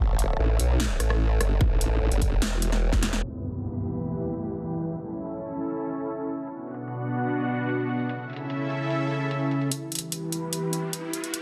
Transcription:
Already playing: A4 C#5 E5
0.00 A1
0.19 closed hi-hat
0.39 A1
0.59 B1, closed hi-hat
0.80 snare
1.00 A1, cross-stick, closed hi-hat
1.10 cross-stick
1.40 G1, cross-stick, closed hi-hat
1.61 A1, kick
1.81 closed hi-hat
2.01 A1
2.12 G1, closed hi-hat
2.22 kick, closed hi-hat
2.42 E1, snare
2.62 closed hi-hat
2.72 snare
2.93 kick, snare
3.03 snare, closed hi-hat
3.13 snare
3.23 E3 E4 G4 B4 B5, downlifter
3.43 closed hi-hat
3.47 closed hi-hat
3.50 closed hi-hat
3.63 closed hi-hat
3.84 closed hi-hat
4.04 closed hi-hat
4.45 closed hi-hat
4.65 closed hi-hat
4.85 C#4 E4 A4, closed hi-hat
5.05 closed hi-hat
5.09 closed hi-hat
5.12 closed hi-hat
5.26 closed hi-hat
5.46 closed hi-hat
5.66 closed hi-hat
5.87 closed hi-hat
6.07 closed hi-hat
6.27 closed hi-hat
6.37 closed hi-hat
6.47 B2 B3 D4 F#4 F#5, closed hi-hat
6.68 closed hi-hat
6.71 closed hi-hat
6.74 closed hi-hat
6.88 closed hi-hat
7.08 closed hi-hat
7.28 closed hi-hat
7.49 closed hi-hat
7.69 closed hi-hat
7.89 closed hi-hat
7.99 closed hi-hat
8.09 C#3 C#4 E4 A4 E5, closed hi-hat
8.30 closed hi-hat
8.33 closed hi-hat
8.36 closed hi-hat
8.50 closed hi-hat
8.70 closed hi-hat
8.90 closed hi-hat
9.11 closed hi-hat
9.31 closed hi-hat
9.51 closed hi-hat
9.62 closed hi-hat
9.71 E3 E4 G4 B4 B5, closed hi-hat, riser
9.92 closed hi-hat
9.95 closed hi-hat
9.99 closed hi-hat
10.12 closed hi-hat
10.32 closed hi-hat
10.53 closed hi-hat
10.73 closed hi-hat
10.93 closed hi-hat
11.13 closed hi-hat
11.24 closed hi-hat
11.34 A4 C#5, closed hi-hat

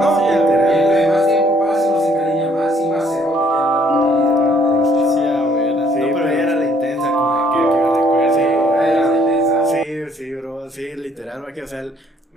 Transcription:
Already playing: D5 F#5 G5 B5
0.17 B4 F#5
0.27 E4
0.32 B4 D5
0.39 G5
3.06 E5 B5
3.34 G5 D6
3.50 B5 E6
3.80 E5 B5
3.90 D4 C5
3.98 E5 F5
6.98 F5 C6
7.14 A5 D6
7.45 E5 A5
7.54 E4 B4
7.62 D5 G5

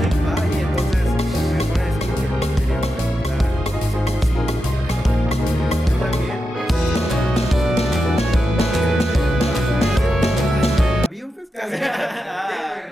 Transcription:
0.04 floor tom
0.11 D#2 D#3 G3 D4 D#4 F4 G4, kick, closed hi-hat
0.37 F2, cross-stick, closed hi-hat
0.43 D4 D#4 F4 G4
0.52 D2, closed hi-hat
0.64 D4 D#4 F4 G4
0.78 C2, cross-stick, closed hi-hat
0.93 A#2 F3 A#3 C#4 G#4, kick, closed hi-hat
1.05 A#3 C#4 F4 G#4
1.19 cross-stick, closed hi-hat
1.33 D#2 D#3 F3 C#4 D#4 F4 F#4 G4, closed hi-hat
1.40 G4
1.60 A1, cross-stick, closed hi-hat
1.75 G#1 G#2 G#3 C4 G4 G#4 A#4, kick, closed hi-hat
2.01 A#1, cross-stick, closed hi-hat
2.08 C4 G4 G#4 A#4
2.16 C2, closed hi-hat
2.29 C4 G4 G#4 A#4
2.41 D2, cross-stick, closed hi-hat
2.57 C2 C3 A#3 C#4 E4 C5, kick, closed hi-hat
2.70 C#4 E4 A#4 C5
2.82 A#4 C#5 E5 G5, cross-stick, closed hi-hat
2.98 A#1 E4 C#5 E5, closed hi-hat
3.24 C#2 C5, cross-stick, closed hi-hat
3.39 G3 D#4 F4 G#4 C5, kick, closed hi-hat
3.46 G#3
3.66 G1, cross-stick, closed hi-hat
3.73 D#4 F4 G#4 D#5
3.81 G#1, closed hi-hat
3.93 D#4 F4 G#4 C5
4.07 cross-stick, closed hi-hat
4.22 A#1, kick, closed hi-hat
4.35 D#4 F4 G#4 A#4
4.48 cross-stick, closed hi-hat
4.64 C2 D#5 G5 C6, closed hi-hat
4.89 B1 C5 D5 F5 G#5, cross-stick, closed hi-hat
5.05 A#1 A#2 A#3 D#4 G#4 A#4 C5, kick, closed hi-hat
5.30 C2, cross-stick, closed hi-hat
5.39 D#4 G#4 A#4 C5
5.46 D2 G5 A#5, closed hi-hat
5.59 D#4 G#4 A#4 C5
5.71 D#2 D5 F5, cross-stick, closed hi-hat
5.87 B1 B2 A3 D#4 G#4 C#5, kick, closed hi-hat
6.00 D#4 G#4 A4 C#5
6.13 cross-stick, closed hi-hat
6.28 A4 F#5 G#5
6.54 D#4 G#4 B4 F#5
6.69 E2 E3 D#4 E4 F#4 G#4 B4, kick, crash, tambourine
6.95 D#4 E4 F#4 G#4 C#5, snare, ride, tambourine
7.10 B1 D#4 E4 F#4 G#4 C#5 D#5, clap, ride, tambourine
7.36 snare, ride, tambourine
7.51 B1 B2 B3 D4 F#4 A4 B4 D5, kick, ride, tambourine
7.77 B3 D4 F#4 A4 D5, snare, ride, tambourine
7.92 E2 E3, clap, ride, tambourine
8.05 D4 E4 F#4 G#4 B4
8.18 A#1 C#5, snare, ride, tambourine
8.32 A1 A2 C#4 E4 G#4 A4 B4, kick, ride, tambourine
8.58 C#4 E4 G#4 A4 C#5, snare, ride, tambourine
8.73 E2 C#4 E4 G#4 A4 B4, clap, ride, tambourine
9.00 snare, ride, tambourine
9.15 C#2 C#3 D4 F4 G#4 B4 C#5, kick, ride, tambourine
9.39 D4 F4 G#4 B4 C#5, snare, ride, tambourine
9.56 B1, clap, ride, tambourine
9.68 D4 F4 G#4 B4 D5
9.81 G1 G#4, snare, ride, tambourine
9.96 F#1 C#4 E4 F#4 A4 C#5, kick, ride, tambourine
10.21 C#4 E4 F#4 A4 D#5, snare, ride, tambourine
10.37 C#2 C#4 E4 F#4 A4 B4 C#5 E5, clap, ride, tambourine
10.63 snare, ride, tambourine
10.77 A1 C#4 E4 F#4 A4 C#5 D#5, kick, ride, tambourine
11.03 C#4 E4 F#4

